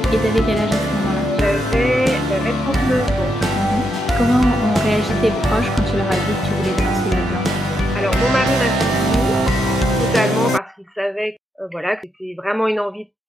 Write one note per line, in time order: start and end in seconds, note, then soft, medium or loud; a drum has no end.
0.00 0.69 D3 medium
0.00 0.37 A3 medium
0.00 2.70 C4 medium
0.00 0.36 D4 loud
0.00 8.10 F4 medium
0.00 0.72 A4 medium
0.00 0.05 D5 medium
0.00 2.71 A5 medium
0.00 2.71 E6 medium
0.00 kick loud
0.00 open hi-hat soft
0.04 0.27 D2 medium
0.04 0.70 D3 medium
0.04 0.71 A3 loud
0.04 0.72 D4 medium
0.04 0.73 F4 medium
0.04 0.40 C5 loud
0.04 1.39 D5 medium
0.36 0.61 D2 medium
0.36 0.71 A3 medium
0.36 0.72 D4 medium
0.36 0.74 E5 loud
0.36 kick medium
0.55 snare soft
0.71 0.94 D2 medium
0.71 1.37 D3 medium
0.71 1.05 A3 medium
0.71 1.38 A3 medium
0.71 1.04 D4 medium
0.71 1.41 D4 medium
0.71 1.41 F4 medium
0.71 1.39 A4 medium
0.71 2.41 D5 loud
0.71 snare loud
0.71 open hi-hat medium
1.04 1.28 D2 medium
1.04 1.38 A3 medium
1.04 1.39 D4 medium
1.38 2.05 D3 medium
1.38 1.62 D3 loud
1.38 2.05 D3 medium
1.38 1.72 A3 medium
1.38 1.73 A3 medium
1.38 1.71 D4 medium
1.38 1.73 D4 medium
1.38 1.72 F4 medium
1.38 1.73 C5 medium
1.38 kick loud
1.38 open hi-hat medium
1.71 1.96 C3 medium
1.71 2.06 A3 medium
1.71 2.05 A3 medium
1.71 2.08 D4 medium
1.71 2.07 D4 medium
1.71 2.08 F4 medium
1.71 2.41 D5 medium
1.71 kick medium
2.06 2.76 D2 loud
2.06 2.72 D3 medium
2.06 2.72 A3 medium
2.06 2.41 A3 medium
2.06 2.74 D4 medium
2.06 2.40 D4 medium
2.06 2.75 F4 medium
2.06 snare loud
2.06 open hi-hat medium
2.41 2.73 A3 medium
2.41 5.91 D4 medium
2.41 2.75 D5 medium
2.73 2.97 G1 medium
2.73 4.08 G2 medium
2.73 3.40 G2 medium
2.73 3.75 D3 medium
2.73 3.08 D3 medium
2.73 3.40 F3 medium
2.73 3.42 G3 loud
2.73 3.07 G3 loud
2.73 3.42 B3 medium
2.73 3.43 G4 medium
2.73 8.10 B4 medium
2.73 4.44 D5 medium
2.73 8.10 G5 medium
2.73 5.42 D6 medium
2.73 kick loud
2.73 open hi-hat medium
3.08 3.31 G1 medium
3.08 3.40 D3 medium
3.08 3.42 G3 medium
3.08 3.43 D5 medium
3.08 kick medium
3.40 3.87 G1 medium
3.40 4.09 G2 medium
3.40 3.75 D3 medium
3.40 4.08 F3 medium
3.40 4.10 G3 medium
3.40 3.74 G3 medium
3.40 4.10 B3 medium
3.40 4.10 G4 medium
3.40 4.10 A4 medium
3.40 4.10 G5 loud
3.40 snare loud
3.40 open hi-hat medium
3.74 4.09 D3 medium
3.74 4.10 G3 medium
3.93 snare soft
4.08 4.55 G1 medium
4.08 4.76 G2 medium
4.08 4.75 G2 medium
4.08 4.77 D3 medium
4.08 4.43 D3 medium
4.08 4.44 F3 medium
4.08 4.43 G3 medium
4.08 4.42 G3 medium
4.08 4.42 B3 loud
4.08 4.42 G4 loud
4.08 6.14 B4 medium
4.08 4.78 F5 loud
4.08 kick loud
4.08 open hi-hat medium
4.42 4.76 D3 medium
4.42 4.75 F3 medium
4.42 4.77 G3 medium
4.42 4.76 G3 medium
4.42 4.77 B3 medium
4.42 4.78 G4 medium
4.42 5.09 D5 medium
4.42 kick medium
4.75 4.99 G1 loud
4.75 5.41 G2 medium
4.75 5.09 D3 medium
4.75 5.43 F3 medium
4.75 5.43 G3 medium
4.75 5.09 G3 medium
4.75 5.44 B3 medium
4.75 5.44 G4 medium
4.75 5.46 E5 medium
4.75 snare loud
4.75 open hi-hat medium
5.09 5.32 G1 medium
5.09 5.43 D3 medium
5.09 5.44 G3 medium
5.09 5.43 D5 medium
5.43 5.67 G1 medium
5.43 6.09 G2 medium
5.43 6.45 G2 medium
5.43 6.45 D3 loud
5.43 5.77 D3 medium
5.43 6.09 F3 medium
5.43 6.10 G3 medium
5.43 5.75 G3 medium
5.43 6.10 B3 medium
5.43 6.11 G4 medium
5.43 6.11 D5 medium
5.43 6.79 D5 medium
5.43 8.11 E6 medium
5.43 kick loud
5.43 open hi-hat medium
5.76 6.00 G1 medium
5.76 6.10 D3 medium
5.76 6.11 G3 medium
5.76 kick medium
6.10 6.33 G1 medium
6.10 6.75 G2 medium
6.10 6.44 D3 medium
6.10 6.78 F3 medium
6.10 6.78 G3 medium
6.10 6.42 G3 medium
6.10 6.79 B3 medium
6.10 6.79 G4 medium
6.10 6.79 A4 medium
6.10 snare loud
6.10 open hi-hat medium
6.43 6.67 G1 medium
6.43 6.77 D3 soft
6.43 6.77 G3 medium
6.63 snare soft
6.76 7.45 G2 medium
6.76 7.46 G2 medium
6.76 7.01 G2 medium
6.76 7.12 D3 medium
6.76 7.46 D3 medium
6.76 7.13 F3 medium
6.76 7.10 G3 medium
6.76 7.13 G3 medium
6.76 7.12 B3 medium
6.76 7.11 G4 medium
6.76 7.13 B4 medium
6.76 kick loud
6.76 open hi-hat medium
7.11 7.35 F2 medium
7.11 7.46 D3 medium
7.11 7.44 F3 medium
7.11 7.46 G3 medium
7.11 7.44 G3 medium
7.11 7.45 B3 medium
7.11 7.46 G4 medium
7.11 7.78 D5 medium
7.11 kick medium
7.45 7.91 G1 medium
7.45 8.11 G2 medium
7.45 7.80 D3 medium
7.45 8.11 F3 medium
7.45 8.11 G3 medium
7.45 7.78 G3 medium
7.45 8.12 B3 medium
7.45 8.12 G4 medium
7.45 snare loud
7.45 open hi-hat medium
7.79 8.12 D3 medium
7.79 8.11 G3 medium
7.79 8.13 D5 medium
7.79 kick medium
8.12 8.43 C2 medium
8.12 8.78 C3 medium
8.12 10.58 C3 medium
8.12 10.58 E3 medium
8.12 8.47 G3 loud
8.12 10.58 G3 medium
8.12 10.58 C4 medium
8.12 8.44 C4 medium
8.12 10.58 C4 medium
8.12 10.58 E4 medium
8.12 10.58 G4 medium
8.12 8.81 C5 loud
8.12 9.48 E5 loud
8.12 kick loud
8.12 crash loud
8.16 10.58 G4 medium
8.46 8.76 C2 medium
8.46 8.80 G3 medium
8.46 8.80 C4 medium
8.46 open hi-hat medium
8.79 9.39 G1 medium
8.79 9.47 C3 medium
8.79 9.15 G3 medium
8.79 9.12 C4 medium
8.79 10.58 G4 medium
8.79 snare loud
8.79 open hi-hat medium
9.13 10.15 G3 medium
9.13 10.15 C4 medium
9.13 kick medium
9.13 open hi-hat medium
9.46 9.77 C2 medium
9.46 10.58 C3 medium
9.46 10.58 G3 medium
9.46 10.44 C5 loud
9.46 9.85 B5 medium
9.46 kick medium
9.46 open hi-hat medium
9.51 10.58 C4 medium
9.81 10.11 C2 medium
9.81 10.47 C5 medium
9.81 kick medium
9.81 open hi-hat medium
9.99 snare soft
10.15 10.58 C3 medium
10.15 10.49 G3 medium
10.15 10.47 C4 medium
10.15 snare loud
10.15 open hi-hat medium
10.45 10.58 C4 medium
10.45 10.58 C5 medium
10.49 10.58 G3 medium
10.49 open hi-hat medium